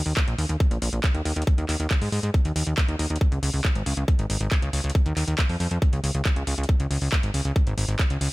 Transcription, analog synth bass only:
0.06 0.13 D#2 loud
0.28 0.35 A#1 medium
0.38 0.46 D#2 loud
0.49 0.56 D#2 medium
0.71 0.78 A#1 medium
0.82 0.89 A#1 loud
0.93 1.00 A#1 medium
1.15 1.22 D#2 medium
1.25 1.33 D#2 loud
1.36 1.43 D#2 loud
1.58 1.65 D#2 medium
1.69 1.76 D#2 loud
1.80 1.87 D#2 medium
2.01 2.09 G#2 medium
2.12 2.19 G#2 loud
2.23 2.30 G#2 medium
2.45 2.52 D#2 medium
2.56 2.63 D#2 loud
2.67 2.74 D#2 medium
2.88 2.96 D#2 medium
2.99 3.06 D#2 loud
3.10 3.17 D#2 loud
3.32 3.39 C#2 medium
3.43 3.50 C#2 loud
3.54 3.61 C#2 medium
3.75 3.83 G#1 medium
3.86 3.93 C#2 loud
3.97 4.04 C#2 medium
4.19 4.26 G#1 medium
4.30 4.37 G#1 medium
4.41 4.48 G#1 medium
4.62 4.69 C#2 medium
4.73 4.80 C#2 loud
4.84 4.91 C#2 medium
5.06 5.13 D#2 medium
5.17 5.24 D#2 loud
5.28 5.35 D#2 medium
5.49 5.56 F2 medium
5.60 5.67 F2 loud
5.71 5.78 F2 loud
5.93 6.00 C#2 medium
6.04 6.11 C#2 loud
6.15 6.22 C#2 medium
6.36 6.43 C#2 medium
6.47 6.54 C#2 loud
6.58 6.65 C#2 medium
6.80 6.87 C#2 medium
6.91 6.98 C#2 loud
7.02 7.09 C#2 medium
7.23 7.30 G#1 medium
7.34 7.41 C#2 loud
7.45 7.52 C#2 medium
7.67 7.74 G#1 medium
7.78 7.85 G#1 loud
7.88 7.96 G#1 loud
8.10 8.17 C#2 medium
8.21 8.28 C#2 loud

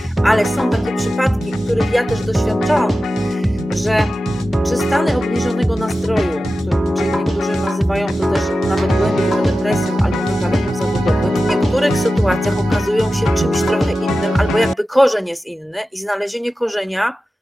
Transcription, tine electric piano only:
0.17 0.55 F#3 medium
0.17 0.55 B3 medium
0.17 0.55 D#4 medium
0.17 0.55 G#4 loud
0.58 2.32 F#3 medium
0.58 2.32 B3 medium
0.58 2.32 D#4 medium
0.58 2.33 G#4 medium
2.35 2.73 F#3 medium
2.35 2.73 B3 medium
2.35 2.73 D#4 medium
2.35 2.74 G#4 loud
2.75 4.50 F#3 medium
2.75 4.50 B3 medium
2.75 4.51 D#4 medium
2.75 4.51 G#4 medium
4.53 4.91 F#3 medium
4.53 4.92 C#4 medium
4.53 4.92 E4 medium
4.53 4.92 G#4 loud
4.94 6.68 F#3 medium
4.94 6.68 C#4 medium
4.94 6.69 E4 medium
4.94 6.69 G#4 medium
6.71 7.09 F#3 medium
6.71 7.10 C#4 medium
6.71 7.10 E4 medium
6.71 7.10 G#4 loud
7.12 8.19 F#3 medium
7.12 8.19 C#4 medium
7.12 8.20 E4 medium
7.12 8.20 G#4 medium
8.22 8.32 F#3 loud
8.22 8.32 C#4 medium
8.22 8.32 E4 medium
8.22 8.32 G#4 loud
8.35 8.87 F#3 medium
8.35 8.87 C#4 medium
8.35 8.87 E4 medium
8.35 8.87 G#4 loud
8.90 9.28 F#3 loud
8.90 9.28 B3 medium
8.90 9.28 D#4 medium
8.90 9.28 G#4 loud
9.30 11.05 F#3 medium
9.30 11.05 B3 medium
9.30 11.05 D#4 medium
9.30 11.06 G#4 medium
11.08 11.46 F#3 medium
11.08 11.46 B3 medium
11.08 11.46 D#4 medium
11.08 11.46 G#4 loud
11.49 13.23 F#3 medium
11.49 13.23 B3 medium
11.49 13.23 D#4 medium
11.49 13.24 G#4 medium
13.26 13.64 F#3 loud
13.26 13.64 C#4 medium
13.26 13.64 E4 medium
13.26 13.65 G#4 loud
13.67 14.73 F#3 medium
13.67 14.73 C#4 medium
13.67 14.73 E4 medium
13.67 14.73 G#4 medium

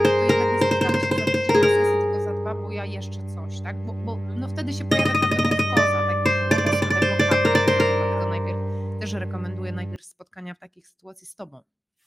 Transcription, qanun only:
0.00 0.92 G#4 medium
0.00 0.29 A#4 medium
0.05 0.61 C5 medium
0.29 1.43 A#4 medium
0.61 0.71 C5 medium
0.71 0.81 C5 medium
0.81 0.88 C5 medium
0.89 0.93 C5 soft
0.94 1.02 C5 medium
1.03 1.11 C5 soft
1.11 1.17 C5 medium
1.18 1.27 C5 soft
1.27 1.34 C5 medium
1.34 2.40 C5 medium
1.49 1.62 A#4 medium
1.54 2.76 G#4 soft
1.63 3.91 A#4 medium
4.91 4.98 D#5 medium
4.99 5.05 D#5 medium
5.05 5.14 D#5 medium
5.15 5.22 D#5 medium
5.22 5.31 D#5 medium
5.31 5.38 D#5 medium
5.39 5.44 D#5 medium
5.45 5.51 D#5 medium
5.51 5.59 D#5 medium
5.59 5.83 D#5 medium
5.77 6.51 D5 medium
6.26 7.01 C5 medium
6.51 6.58 D5 medium
6.58 6.66 D5 soft
6.66 6.72 D5 medium
6.73 6.82 D5 soft
6.82 6.90 D5 medium
6.90 7.19 D5 soft
7.02 7.31 C5 medium
7.19 7.55 D5 medium
7.31 7.67 C5 medium
7.45 7.79 A#4 medium
7.55 8.53 D5 medium
7.68 8.73 C5 medium
7.80 9.32 A#4 medium

